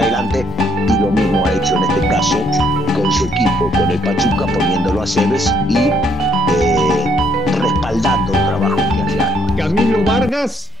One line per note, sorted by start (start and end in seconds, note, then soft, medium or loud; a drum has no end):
0.00 1.42 G2 medium
0.00 0.58 G3 medium
0.00 2.02 D4 medium
0.00 1.17 A4 medium
0.00 0.16 G5 medium
0.00 snare medium
0.00 low agogo medium
0.17 0.50 G2 medium
0.17 0.30 A5 medium
0.31 1.42 D3 medium
0.31 kick loud
0.58 0.94 G2 medium
0.58 1.42 G3 medium
0.58 0.74 A5 medium
0.58 snare medium
0.58 low agogo medium
0.77 0.88 A4 medium
0.88 3.76 A3 medium
0.88 1.03 G5 medium
0.88 kick loud
1.04 1.14 D2 medium
1.16 1.39 C#2 medium
1.16 1.31 A4 medium
1.16 1.42 C5 medium
1.16 snare medium
1.16 low agogo medium
1.34 1.45 G5 medium
1.45 1.67 D2 loud
1.45 3.71 D3 medium
1.45 1.60 B4 medium
1.45 kick medium
1.45 snare medium
1.45 low agogo medium
1.61 1.74 F#5 medium
1.61 snare soft
1.74 2.86 F#3 medium
1.74 1.89 B5 medium
1.89 2.34 A1 medium
1.89 2.02 B4 medium
1.89 snare medium
1.89 low agogo medium
2.02 4.31 D4 medium
2.02 2.17 F#5 medium
2.02 kick loud
2.19 2.31 B5 medium
2.31 3.74 F#4 medium
2.31 snare medium
2.31 low agogo medium
2.46 2.79 D3 medium
2.46 2.59 F#5 medium
2.59 3.71 A2 medium
2.59 2.74 B5 loud
2.59 kick loud
2.76 2.88 A4 medium
2.87 3.23 D3 medium
2.87 3.15 F#3 medium
2.87 snare medium
2.87 low agogo medium
3.05 3.16 B5 medium
3.16 muted nylon-string guitar stroke medium
3.16 kick loud
3.32 3.43 A1 medium
3.32 3.45 F#5 medium
3.44 3.68 B1 medium
3.44 3.73 F#3 medium
3.44 3.60 B5 medium
3.44 snare medium
3.44 low agogo medium
3.73 3.96 G1 loud
3.73 6.00 G2 medium
3.73 3.89 G5 loud
3.73 kick medium
3.73 snare medium
3.73 low agogo medium
3.89 snare soft
4.03 5.16 G3 medium
4.03 4.18 A4 medium
4.18 4.63 D2 medium
4.18 4.31 G5 medium
4.18 snare medium
4.18 low agogo medium
4.31 6.61 D4 medium
4.31 4.46 A5 medium
4.31 kick loud
4.47 4.60 A4 medium
4.47 snare soft
4.60 5.75 A4 medium
4.60 4.75 G5 medium
4.60 snare medium
4.60 low agogo medium
4.75 5.08 G2 medium
4.75 4.88 A5 medium
4.88 6.00 D3 medium
4.88 kick loud
5.16 5.52 G2 medium
5.16 6.00 G3 medium
5.16 5.32 A5 medium
5.16 snare medium
5.16 low agogo medium
5.34 5.46 A4 medium
5.46 8.34 A3 medium
5.46 5.61 G5 medium
5.46 kick loud
5.61 5.71 D2 medium
5.74 5.97 A1 medium
5.74 6.01 C5 medium
5.74 5.90 D5 medium
5.74 snare medium
5.74 low agogo medium
5.91 6.03 G5 medium
6.03 6.26 D2 loud
6.03 8.30 D3 medium
6.03 muted clean electric guitar stroke loud
6.03 kick medium
6.03 snare medium
6.03 low agogo medium
6.19 6.32 F#5 medium
6.19 snare soft
6.32 7.46 F#3 medium
6.32 6.47 B5 medium
6.47 6.93 A1 loud
6.47 6.60 B4 medium
6.47 snare medium
6.47 low agogo medium
6.61 8.35 D4 medium
6.61 6.76 F#5 medium
6.61 kick loud
6.76 6.89 B5 medium
6.76 snare soft
6.89 8.34 F#4 medium
6.89 snare medium
6.89 low agogo medium
7.05 7.38 D3 medium
7.05 7.18 F#5 medium
7.18 8.30 A2 medium
7.18 7.33 B5 loud
7.18 kick loud
7.34 7.46 B4 medium
7.46 7.81 D3 medium
7.46 7.76 F#3 medium
7.46 snare medium
7.46 low agogo medium
7.62 7.75 B5 medium
7.76 8.05 E3 medium
7.76 kick loud
7.90 8.01 A1 medium
8.05 8.27 B1 medium
8.05 8.33 F#3 medium
8.05 8.19 B5 medium
8.05 snare medium
8.05 low agogo medium
8.33 8.56 G1 loud
8.33 10.29 G2 medium
8.33 8.60 G3 medium
8.33 10.06 A3 medium
8.33 8.89 D4 medium
8.33 9.19 A4 medium
8.33 8.48 G5 loud
8.33 kick loud
8.33 snare medium
8.33 low agogo medium
8.61 9.76 G3 medium
8.61 8.77 A4 medium
8.78 9.23 D2 medium
8.78 8.90 G5 medium
8.78 snare medium
8.78 low agogo medium
8.90 10.29 D4 medium
8.90 9.05 A5 medium
8.90 kick loud
9.07 9.19 A4 medium
9.07 snare soft
9.20 10.29 A4 medium
9.20 9.34 G5 medium
9.20 snare medium
9.20 low agogo medium
9.35 9.68 G2 medium
9.35 9.47 A5 medium
9.48 10.29 D3 medium
9.48 kick loud
9.77 10.00 G2 medium
9.77 10.29 G3 medium
9.77 9.92 A5 medium
9.77 snare medium
9.77 low agogo medium
9.92 10.04 A4 medium
10.06 10.20 G2 medium
10.06 10.29 A3 medium
10.06 10.21 G5 medium
10.06 kick medium
10.06 snare medium
10.22 10.29 F#2 medium